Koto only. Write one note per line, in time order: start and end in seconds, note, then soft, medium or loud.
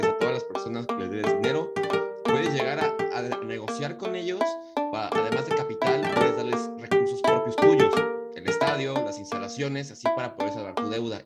0.00 0.27 A4 medium
0.00 1.09 D5 medium
0.00 0.62 E5 medium
0.21 1.43 A#4 medium
1.26 1.76 G4 medium
1.44 1.93 A#4 medium
1.76 2.45 G4 medium
1.83 3.43 D5 soft
1.93 2.34 A#4 medium
2.28 2.81 A4 medium
2.46 2.99 G4 medium
2.81 4.71 A4 medium
2.99 5.03 G4 medium
5.15 5.38 A4 medium
5.32 5.57 A#4 medium
5.51 6.20 A4 medium
5.87 6.04 G4 medium
6.03 6.91 G4 medium
6.03 6.22 A5 soft
6.07 7.59 E5 soft
6.07 7.41 G5 soft
6.12 7.33 A#4 soft
6.12 7.72 D5 soft
6.21 7.27 A4 medium
6.91 7.62 G4 medium
7.27 7.79 A4 medium
7.62 9.66 G4 medium
7.80 8.03 A4 medium
7.97 8.47 A#4 medium
8.48 10.32 A#4 medium
8.67 10.27 D5 medium